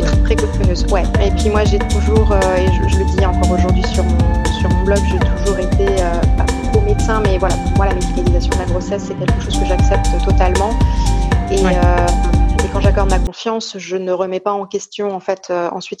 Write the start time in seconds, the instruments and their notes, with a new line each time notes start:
Already playing: analog synth bass G1, ambient pad G3 D4 A#4, bansuri D5
0.02 high conga, maracas
0.12 handpan D4, kick, mid tom, high conga, djembe tone, low conga, maracas
0.28 analog synth bass D2, handpan G3, muted conga, maracas
0.38 cross-stick, djembe tone, djembe bass, maracas
0.53 analog synth bass G1, handpan C4, mid tom, low conga, maracas
0.64 handpan A#3, kick, muted conga, maracas
0.78 analog synth bass G1, handpan A#3, djembe tone, high conga, maracas
0.88 high conga, maracas
1.04 handpan G3, djembe slap, muted conga, djembe tone, maracas
1.14 analog synth bass D2, handpan D3, ambient pad F#3 A4, bansuri F5, kick, cross-stick, maracas
1.29 djembe tone, maracas
1.39 handpan A3, open hi-hat, muted conga, maracas
1.55 analog synth bass D2, djembe tone, low conga, maracas
1.65 handpan A3, bansuri F#5, kick, maracas
1.80 cross-stick, muted conga, djembe slap, maracas
1.90 analog synth bass D2, handpan D3, open hi-hat, high conga, djembe tone, maracas
2.06 high conga, maracas
2.15 handpan A3, bansuri A5, kick, djembe tone, maracas
2.31 analog synth bass A1, handpan D3, djembe slap, muted conga, djembe bass, maracas
2.42 cross-stick, open hi-hat, maracas
2.57 analog synth bass D2, handpan F#3, djembe tone, high conga, maracas
2.67 kick, mid tom, muted conga, high conga, maracas
2.82 analog synth bass D2, handpan C3, mid tom, djembe tone, maracas
2.92 bansuri A5, open hi-hat, djembe slap, high conga, djembe bass, maracas
3.07 handpan A2, muted conga, maracas
3.18 analog synth bass D2, handpan D3, bansuri F#5, kick, cross-stick, djembe tone, maracas
3.23 bansuri F5
3.33 maracas
3.43 handpan A3, open hi-hat, djembe slap, muted conga, djembe tone, maracas
3.58 analog synth bass D2, low conga, djembe bass, maracas
3.69 handpan A3, bansuri F#5, kick, maracas
3.83 cross-stick, muted conga, djembe tone, low conga, maracas
3.94 analog synth bass D2, handpan D3, open hi-hat, high conga, maracas
4.09 djembe tone, high conga, maracas
4.19 handpan A3, bansuri A5, kick, mid tom, high conga, low conga, maracas
4.34 analog synth bass A1, handpan D3, muted conga, maracas
4.45 cross-stick, open hi-hat, djembe tone, djembe bass, maracas
4.59 analog synth bass D2, handpan F#3, mid tom, low conga, maracas
4.70 kick, muted conga, djembe tone, maracas
4.85 analog synth bass D2, handpan C3, high conga, maracas
4.96 bansuri A5, open hi-hat, high conga, maracas
5.11 handpan A2, djembe slap, muted conga, djembe tone, maracas
5.21 analog synth bass F1, ambient pad F3 C4 G4, handpan F3, bansuri D5, kick, cross-stick, maracas
5.36 djembe tone, maracas
5.46 handpan C4, open hi-hat, muted conga, maracas
5.62 analog synth bass F1, low conga, maracas
5.72 handpan C4, bansuri F#5, kick, djembe tone, maracas
5.76 bansuri F5
5.87 cross-stick, djembe slap, muted conga, maracas
5.97 analog synth bass F1, handpan F3, open hi-hat, djembe tone, high conga, maracas
6.13 high conga, maracas
6.23 handpan C4, bansuri G5, kick, maracas
6.38 analog synth bass C2, handpan F3, muted conga, djembe slap, djembe tone, djembe bass, maracas
6.48 cross-stick, open hi-hat, maracas
6.63 analog synth bass F1, handpan A#3, high conga, djembe tone, maracas
6.73 kick, mid tom, muted conga, high conga, maracas
6.88 analog synth bass F1, handpan D3, mid tom, maracas
6.99 open hi-hat, djembe slap, djembe tone, high conga, djembe bass, maracas
7.14 handpan C3, muted conga, maracas
7.24 analog synth bass F1, handpan F3, ambient pad D4, kick, cross-stick, djembe tone, maracas
7.40 maracas
7.50 handpan C4, mid tom, open hi-hat, djembe slap, muted conga, maracas
7.65 analog synth bass F1, djembe tone, low conga, djembe bass, maracas
7.76 handpan C4, kick, maracas
7.91 cross-stick, muted conga, djembe slap, djembe tone, low conga, maracas
8.01 analog synth bass F1, handpan F3, open hi-hat, high conga, maracas
8.16 high conga, maracas
8.26 handpan C4, kick, mid tom, swell, djembe tone, high conga, low conga, maracas
8.41 analog synth bass C2, handpan F3, muted conga, maracas
8.52 handpan C4, cross-stick, open hi-hat, djembe slap, high conga, djembe tone, djembe bass, maracas
8.67 analog synth bass F1, handpan F3, mid tom, low conga, maracas
9.03 high tom
9.18 mid tom
9.28 analog synth bass G1, ambient pad D3 A#3 G4, handpan G3, bansuri F5, kick, cross-stick, impact, maracas
9.44 maracas
9.54 handpan D4, bansuri G5, open hi-hat, maracas
9.69 analog synth bass G1, maracas
9.79 handpan D4, kick, maracas
9.94 cross-stick, mid tom, maracas
10.04 analog synth bass G1, handpan G3, open hi-hat, maracas
10.19 maracas
10.29 handpan D4, bansuri G5, kick, maracas
10.45 analog synth bass D2, handpan G3, maracas
10.55 bansuri A#5, cross-stick, open hi-hat, maracas
10.70 analog synth bass G1, handpan C4, maracas
10.81 kick, maracas
10.96 analog synth bass G1, handpan F3, maracas
11.06 bansuri G5, mid tom, open hi-hat, maracas
11.21 handpan D3, maracas
11.31 analog synth bass G1, handpan G3, bansuri F#5, kick, cross-stick, maracas
11.36 bansuri F5
11.47 maracas
11.57 handpan D4, bansuri G5, open hi-hat, maracas
11.72 analog synth bass G1, maracas
11.83 handpan D4, kick, maracas
11.98 cross-stick, mid tom, maracas
12.08 analog synth bass G1, handpan G3, open hi-hat, maracas
12.23 maracas
12.33 handpan D4, kick, maracas
12.49 analog synth bass D2, handpan G3, maracas
12.59 cross-stick, open hi-hat, maracas
12.74 analog synth bass G1, handpan C4, mid tom, maracas
12.84 kick, mid tom, maracas
12.99 analog synth bass G1, handpan F3, maracas
13.10 open hi-hat, maracas